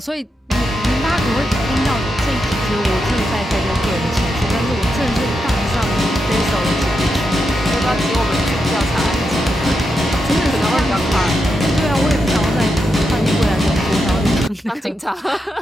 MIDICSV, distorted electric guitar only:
0, 0, Header, 1, 2, 480
1, 0, Start_track
1, 0, Tempo, 331126
1, 747, Time_signature, 4, 2, 24, 8
1, 20984, End_track
2, 0, Start_track
2, 0, Title_t, "Distorted electric guitar"
2, 0, Program_c, 0, 30
2, 741, Note_on_c, 0, 44, 96
2, 755, Note_on_c, 0, 51, 92
2, 763, Note_on_c, 0, 56, 99
2, 1219, Note_off_c, 0, 44, 0
2, 1221, Note_off_c, 0, 51, 0
2, 1224, Note_on_c, 0, 44, 80
2, 1238, Note_on_c, 0, 51, 80
2, 1241, Note_off_c, 0, 56, 0
2, 1246, Note_on_c, 0, 56, 87
2, 1479, Note_off_c, 0, 51, 0
2, 1484, Note_off_c, 0, 56, 0
2, 1490, Note_on_c, 0, 56, 85
2, 1497, Note_on_c, 0, 51, 70
2, 1505, Note_off_c, 0, 44, 0
2, 1511, Note_on_c, 0, 44, 69
2, 1712, Note_off_c, 0, 44, 0
2, 1719, Note_off_c, 0, 51, 0
2, 1730, Note_on_c, 0, 44, 92
2, 1734, Note_off_c, 0, 56, 0
2, 1736, Note_on_c, 0, 51, 84
2, 1752, Note_on_c, 0, 56, 93
2, 2194, Note_off_c, 0, 44, 0
2, 2209, Note_off_c, 0, 51, 0
2, 2212, Note_on_c, 0, 44, 74
2, 2215, Note_off_c, 0, 56, 0
2, 2226, Note_on_c, 0, 51, 74
2, 2233, Note_on_c, 0, 56, 88
2, 2419, Note_off_c, 0, 56, 0
2, 2434, Note_off_c, 0, 51, 0
2, 2436, Note_on_c, 0, 56, 75
2, 2441, Note_off_c, 0, 44, 0
2, 2452, Note_on_c, 0, 51, 84
2, 2458, Note_on_c, 0, 44, 71
2, 2666, Note_off_c, 0, 44, 0
2, 2679, Note_off_c, 0, 51, 0
2, 2684, Note_on_c, 0, 44, 94
2, 2688, Note_off_c, 0, 56, 0
2, 2696, Note_on_c, 0, 51, 99
2, 2706, Note_on_c, 0, 56, 94
2, 3147, Note_off_c, 0, 44, 0
2, 3161, Note_off_c, 0, 51, 0
2, 3164, Note_on_c, 0, 44, 78
2, 3174, Note_off_c, 0, 56, 0
2, 3178, Note_on_c, 0, 51, 82
2, 3191, Note_on_c, 0, 56, 84
2, 3395, Note_off_c, 0, 56, 0
2, 3407, Note_off_c, 0, 51, 0
2, 3413, Note_on_c, 0, 56, 86
2, 3420, Note_off_c, 0, 44, 0
2, 3424, Note_on_c, 0, 51, 82
2, 3438, Note_on_c, 0, 44, 76
2, 3631, Note_off_c, 0, 44, 0
2, 3638, Note_off_c, 0, 51, 0
2, 3645, Note_off_c, 0, 56, 0
2, 3648, Note_on_c, 0, 44, 83
2, 3655, Note_on_c, 0, 51, 100
2, 3663, Note_on_c, 0, 56, 102
2, 4108, Note_off_c, 0, 44, 0
2, 4112, Note_off_c, 0, 51, 0
2, 4126, Note_on_c, 0, 44, 85
2, 4129, Note_on_c, 0, 51, 91
2, 4132, Note_off_c, 0, 56, 0
2, 4150, Note_on_c, 0, 56, 87
2, 4343, Note_off_c, 0, 56, 0
2, 4358, Note_off_c, 0, 51, 0
2, 4361, Note_on_c, 0, 56, 79
2, 4367, Note_off_c, 0, 44, 0
2, 4375, Note_on_c, 0, 51, 77
2, 4384, Note_on_c, 0, 44, 68
2, 4589, Note_off_c, 0, 56, 0
2, 4597, Note_off_c, 0, 51, 0
2, 4600, Note_on_c, 0, 39, 86
2, 4601, Note_off_c, 0, 44, 0
2, 4611, Note_on_c, 0, 46, 92
2, 4620, Note_on_c, 0, 51, 97
2, 5080, Note_off_c, 0, 39, 0
2, 5081, Note_off_c, 0, 46, 0
2, 5086, Note_on_c, 0, 39, 84
2, 5098, Note_on_c, 0, 46, 98
2, 5101, Note_off_c, 0, 51, 0
2, 5107, Note_on_c, 0, 51, 90
2, 5304, Note_off_c, 0, 51, 0
2, 5306, Note_off_c, 0, 46, 0
2, 5309, Note_on_c, 0, 51, 90
2, 5323, Note_off_c, 0, 39, 0
2, 5324, Note_on_c, 0, 46, 66
2, 5329, Note_on_c, 0, 39, 63
2, 5552, Note_off_c, 0, 39, 0
2, 5569, Note_off_c, 0, 46, 0
2, 5569, Note_on_c, 0, 39, 101
2, 5574, Note_off_c, 0, 51, 0
2, 5587, Note_on_c, 0, 46, 91
2, 5592, Note_on_c, 0, 51, 106
2, 6025, Note_off_c, 0, 39, 0
2, 6035, Note_off_c, 0, 46, 0
2, 6043, Note_on_c, 0, 39, 80
2, 6047, Note_off_c, 0, 51, 0
2, 6052, Note_on_c, 0, 46, 80
2, 6065, Note_on_c, 0, 51, 89
2, 6267, Note_off_c, 0, 51, 0
2, 6285, Note_on_c, 0, 51, 72
2, 6290, Note_off_c, 0, 46, 0
2, 6296, Note_off_c, 0, 39, 0
2, 6307, Note_on_c, 0, 46, 77
2, 6313, Note_on_c, 0, 39, 68
2, 6531, Note_off_c, 0, 39, 0
2, 6539, Note_off_c, 0, 46, 0
2, 6549, Note_off_c, 0, 51, 0
2, 6549, Note_on_c, 0, 39, 93
2, 6557, Note_on_c, 0, 46, 91
2, 6566, Note_on_c, 0, 51, 96
2, 7002, Note_off_c, 0, 39, 0
2, 7020, Note_off_c, 0, 46, 0
2, 7020, Note_on_c, 0, 39, 83
2, 7025, Note_off_c, 0, 51, 0
2, 7038, Note_on_c, 0, 46, 78
2, 7043, Note_on_c, 0, 51, 96
2, 7234, Note_off_c, 0, 51, 0
2, 7247, Note_off_c, 0, 46, 0
2, 7251, Note_on_c, 0, 51, 87
2, 7255, Note_off_c, 0, 39, 0
2, 7264, Note_on_c, 0, 46, 66
2, 7272, Note_on_c, 0, 39, 78
2, 7480, Note_off_c, 0, 39, 0
2, 7497, Note_off_c, 0, 51, 0
2, 7497, Note_on_c, 0, 39, 79
2, 7498, Note_off_c, 0, 46, 0
2, 7514, Note_on_c, 0, 51, 96
2, 7515, Note_on_c, 0, 46, 100
2, 7970, Note_off_c, 0, 39, 0
2, 7981, Note_off_c, 0, 46, 0
2, 7988, Note_on_c, 0, 39, 78
2, 7995, Note_off_c, 0, 51, 0
2, 7999, Note_on_c, 0, 46, 78
2, 8012, Note_on_c, 0, 51, 87
2, 8204, Note_off_c, 0, 51, 0
2, 8216, Note_off_c, 0, 46, 0
2, 8221, Note_on_c, 0, 51, 78
2, 8229, Note_off_c, 0, 39, 0
2, 8234, Note_on_c, 0, 46, 65
2, 8247, Note_on_c, 0, 39, 70
2, 8442, Note_off_c, 0, 51, 0
2, 8448, Note_off_c, 0, 46, 0
2, 8454, Note_on_c, 0, 44, 84
2, 8455, Note_off_c, 0, 39, 0
2, 8466, Note_on_c, 0, 51, 98
2, 8477, Note_on_c, 0, 56, 85
2, 8944, Note_off_c, 0, 44, 0
2, 8944, Note_off_c, 0, 51, 0
2, 8950, Note_on_c, 0, 44, 85
2, 8961, Note_on_c, 0, 51, 86
2, 8964, Note_off_c, 0, 56, 0
2, 8970, Note_on_c, 0, 56, 86
2, 9193, Note_off_c, 0, 56, 0
2, 9197, Note_off_c, 0, 51, 0
2, 9199, Note_on_c, 0, 56, 72
2, 9213, Note_off_c, 0, 44, 0
2, 9215, Note_on_c, 0, 51, 74
2, 9219, Note_on_c, 0, 44, 68
2, 9409, Note_off_c, 0, 44, 0
2, 9421, Note_off_c, 0, 51, 0
2, 9427, Note_on_c, 0, 44, 97
2, 9435, Note_off_c, 0, 56, 0
2, 9438, Note_on_c, 0, 51, 85
2, 9453, Note_on_c, 0, 56, 106
2, 9893, Note_off_c, 0, 44, 0
2, 9905, Note_off_c, 0, 51, 0
2, 9909, Note_off_c, 0, 56, 0
2, 9910, Note_on_c, 0, 44, 75
2, 9922, Note_on_c, 0, 51, 73
2, 9927, Note_on_c, 0, 56, 79
2, 10134, Note_off_c, 0, 56, 0
2, 10144, Note_off_c, 0, 51, 0
2, 10151, Note_on_c, 0, 56, 80
2, 10159, Note_off_c, 0, 44, 0
2, 10161, Note_on_c, 0, 51, 76
2, 10176, Note_on_c, 0, 44, 66
2, 10369, Note_off_c, 0, 44, 0
2, 10386, Note_off_c, 0, 51, 0
2, 10387, Note_on_c, 0, 44, 83
2, 10395, Note_off_c, 0, 56, 0
2, 10404, Note_on_c, 0, 51, 94
2, 10413, Note_on_c, 0, 56, 94
2, 10851, Note_off_c, 0, 44, 0
2, 10863, Note_off_c, 0, 51, 0
2, 10868, Note_on_c, 0, 44, 82
2, 10876, Note_off_c, 0, 56, 0
2, 10880, Note_on_c, 0, 51, 84
2, 10894, Note_on_c, 0, 56, 86
2, 11101, Note_off_c, 0, 56, 0
2, 11115, Note_off_c, 0, 51, 0
2, 11119, Note_on_c, 0, 56, 84
2, 11122, Note_off_c, 0, 44, 0
2, 11133, Note_on_c, 0, 51, 76
2, 11144, Note_on_c, 0, 44, 65
2, 11337, Note_off_c, 0, 44, 0
2, 11341, Note_off_c, 0, 51, 0
2, 11354, Note_on_c, 0, 44, 81
2, 11355, Note_off_c, 0, 56, 0
2, 11359, Note_on_c, 0, 51, 88
2, 11372, Note_on_c, 0, 56, 106
2, 11821, Note_off_c, 0, 44, 0
2, 11822, Note_off_c, 0, 51, 0
2, 11838, Note_on_c, 0, 44, 73
2, 11839, Note_off_c, 0, 56, 0
2, 11840, Note_on_c, 0, 51, 82
2, 11857, Note_on_c, 0, 56, 86
2, 12049, Note_off_c, 0, 56, 0
2, 12055, Note_off_c, 0, 51, 0
2, 12064, Note_off_c, 0, 44, 0
2, 12067, Note_on_c, 0, 56, 90
2, 12072, Note_on_c, 0, 51, 81
2, 12082, Note_on_c, 0, 44, 71
2, 12281, Note_off_c, 0, 56, 0
2, 12284, Note_off_c, 0, 51, 0
2, 12289, Note_off_c, 0, 44, 0
2, 12304, Note_on_c, 0, 39, 96
2, 12313, Note_on_c, 0, 46, 90
2, 12330, Note_on_c, 0, 51, 96
2, 12777, Note_off_c, 0, 46, 0
2, 12778, Note_off_c, 0, 39, 0
2, 12784, Note_on_c, 0, 39, 71
2, 12792, Note_off_c, 0, 51, 0
2, 12795, Note_on_c, 0, 46, 91
2, 12797, Note_on_c, 0, 51, 82
2, 12999, Note_off_c, 0, 51, 0
2, 13005, Note_on_c, 0, 51, 78
2, 13012, Note_off_c, 0, 46, 0
2, 13019, Note_off_c, 0, 39, 0
2, 13025, Note_on_c, 0, 39, 69
2, 13029, Note_on_c, 0, 46, 78
2, 13263, Note_off_c, 0, 39, 0
2, 13268, Note_off_c, 0, 51, 0
2, 13274, Note_off_c, 0, 46, 0
2, 13280, Note_on_c, 0, 39, 97
2, 13291, Note_on_c, 0, 51, 100
2, 13292, Note_on_c, 0, 46, 92
2, 13713, Note_off_c, 0, 39, 0
2, 13728, Note_off_c, 0, 46, 0
2, 13730, Note_on_c, 0, 39, 74
2, 13744, Note_off_c, 0, 51, 0
2, 13745, Note_on_c, 0, 46, 89
2, 13761, Note_on_c, 0, 51, 92
2, 13948, Note_off_c, 0, 51, 0
2, 13959, Note_off_c, 0, 46, 0
2, 13966, Note_on_c, 0, 51, 85
2, 13969, Note_off_c, 0, 39, 0
2, 13977, Note_on_c, 0, 46, 77
2, 13987, Note_on_c, 0, 39, 69
2, 14169, Note_off_c, 0, 39, 0
2, 14179, Note_off_c, 0, 46, 0
2, 14187, Note_on_c, 0, 39, 91
2, 14192, Note_off_c, 0, 51, 0
2, 14197, Note_on_c, 0, 46, 92
2, 14209, Note_on_c, 0, 51, 103
2, 14672, Note_off_c, 0, 39, 0
2, 14680, Note_off_c, 0, 46, 0
2, 14689, Note_on_c, 0, 39, 84
2, 14690, Note_off_c, 0, 51, 0
2, 14697, Note_on_c, 0, 46, 84
2, 14708, Note_on_c, 0, 51, 81
2, 14914, Note_off_c, 0, 51, 0
2, 14920, Note_off_c, 0, 46, 0
2, 14931, Note_off_c, 0, 39, 0
2, 14932, Note_on_c, 0, 51, 81
2, 14937, Note_on_c, 0, 46, 75
2, 14949, Note_on_c, 0, 39, 68
2, 15143, Note_off_c, 0, 39, 0
2, 15159, Note_off_c, 0, 46, 0
2, 15160, Note_on_c, 0, 39, 80
2, 15164, Note_off_c, 0, 51, 0
2, 15177, Note_on_c, 0, 46, 91
2, 15182, Note_on_c, 0, 51, 94
2, 15609, Note_off_c, 0, 39, 0
2, 15624, Note_off_c, 0, 46, 0
2, 15626, Note_on_c, 0, 39, 77
2, 15641, Note_off_c, 0, 51, 0
2, 15642, Note_on_c, 0, 46, 83
2, 15658, Note_on_c, 0, 51, 75
2, 15861, Note_off_c, 0, 51, 0
2, 15875, Note_off_c, 0, 46, 0
2, 15878, Note_off_c, 0, 39, 0
2, 15879, Note_on_c, 0, 51, 82
2, 15893, Note_on_c, 0, 46, 76
2, 15896, Note_on_c, 0, 39, 62
2, 16103, Note_off_c, 0, 51, 0
2, 16110, Note_off_c, 0, 46, 0
2, 16112, Note_off_c, 0, 39, 0
2, 16121, Note_on_c, 0, 44, 81
2, 16137, Note_on_c, 0, 51, 95
2, 16139, Note_on_c, 0, 56, 100
2, 16344, Note_off_c, 0, 44, 0
2, 16352, Note_off_c, 0, 51, 0
2, 16353, Note_off_c, 0, 56, 0
2, 16368, Note_on_c, 0, 51, 76
2, 16369, Note_on_c, 0, 44, 70
2, 16577, Note_off_c, 0, 51, 0
2, 16578, Note_off_c, 0, 44, 0
2, 16601, Note_on_c, 0, 51, 93
2, 16603, Note_on_c, 0, 44, 82
2, 16814, Note_off_c, 0, 51, 0
2, 16815, Note_off_c, 0, 44, 0
2, 16840, Note_on_c, 0, 44, 68
2, 16853, Note_on_c, 0, 51, 75
2, 17053, Note_off_c, 0, 44, 0
2, 17060, Note_off_c, 0, 51, 0
2, 17088, Note_on_c, 0, 44, 71
2, 17094, Note_on_c, 0, 51, 82
2, 17297, Note_off_c, 0, 44, 0
2, 17300, Note_off_c, 0, 51, 0
2, 17316, Note_on_c, 0, 44, 74
2, 17323, Note_on_c, 0, 51, 75
2, 17531, Note_off_c, 0, 44, 0
2, 17534, Note_off_c, 0, 51, 0
2, 17559, Note_on_c, 0, 51, 78
2, 17562, Note_on_c, 0, 44, 72
2, 17772, Note_off_c, 0, 51, 0
2, 17773, Note_off_c, 0, 44, 0
2, 17801, Note_on_c, 0, 44, 70
2, 17807, Note_on_c, 0, 51, 71
2, 18013, Note_off_c, 0, 44, 0
2, 18016, Note_off_c, 0, 51, 0
2, 18039, Note_on_c, 0, 44, 67
2, 18045, Note_on_c, 0, 51, 76
2, 18251, Note_off_c, 0, 44, 0
2, 18254, Note_off_c, 0, 51, 0
2, 18284, Note_on_c, 0, 44, 69
2, 18293, Note_on_c, 0, 51, 78
2, 18493, Note_off_c, 0, 44, 0
2, 18498, Note_off_c, 0, 51, 0
2, 18520, Note_on_c, 0, 44, 65
2, 18531, Note_on_c, 0, 51, 78
2, 18731, Note_off_c, 0, 44, 0
2, 18737, Note_off_c, 0, 51, 0
2, 18765, Note_on_c, 0, 44, 64
2, 18775, Note_on_c, 0, 51, 84
2, 18974, Note_off_c, 0, 44, 0
2, 18979, Note_off_c, 0, 51, 0
2, 19000, Note_on_c, 0, 44, 80
2, 19013, Note_on_c, 0, 51, 82
2, 19211, Note_off_c, 0, 44, 0
2, 19217, Note_off_c, 0, 51, 0
2, 19255, Note_on_c, 0, 44, 75
2, 19269, Note_on_c, 0, 51, 79
2, 19458, Note_off_c, 0, 44, 0
2, 19465, Note_off_c, 0, 51, 0
2, 19492, Note_on_c, 0, 44, 61
2, 19493, Note_on_c, 0, 51, 83
2, 19697, Note_off_c, 0, 44, 0
2, 19697, Note_off_c, 0, 51, 0
2, 19723, Note_on_c, 0, 44, 64
2, 19724, Note_on_c, 0, 51, 81
2, 19932, Note_off_c, 0, 44, 0
2, 19932, Note_off_c, 0, 51, 0
2, 19968, Note_on_c, 0, 39, 82
2, 19979, Note_on_c, 0, 46, 96
2, 19990, Note_on_c, 0, 51, 97
2, 20184, Note_off_c, 0, 39, 0
2, 20189, Note_off_c, 0, 46, 0
2, 20195, Note_off_c, 0, 51, 0
2, 20201, Note_on_c, 0, 39, 76
2, 20204, Note_on_c, 0, 46, 81
2, 20410, Note_off_c, 0, 39, 0
2, 20412, Note_off_c, 0, 46, 0
2, 20434, Note_on_c, 0, 39, 82
2, 20447, Note_on_c, 0, 46, 96
2, 20647, Note_off_c, 0, 39, 0
2, 20654, Note_off_c, 0, 46, 0
2, 20673, Note_on_c, 0, 46, 80
2, 20674, Note_on_c, 0, 39, 61
2, 20886, Note_off_c, 0, 46, 0
2, 20887, Note_off_c, 0, 39, 0
2, 20915, Note_on_c, 0, 39, 78
2, 20922, Note_on_c, 0, 46, 83
2, 20984, Note_off_c, 0, 39, 0
2, 20984, Note_off_c, 0, 46, 0
2, 20984, End_track
0, 0, End_of_file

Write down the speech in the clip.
所以你你们大家可能会听到这一集，觉得我真的带太多个人情绪，但是我真的是杠上 Dessau 的警区，要不要请我们去调查案件？真的是这样子，对啊，我也不想要在饭店柜台工作，想要去当、那个、当警察，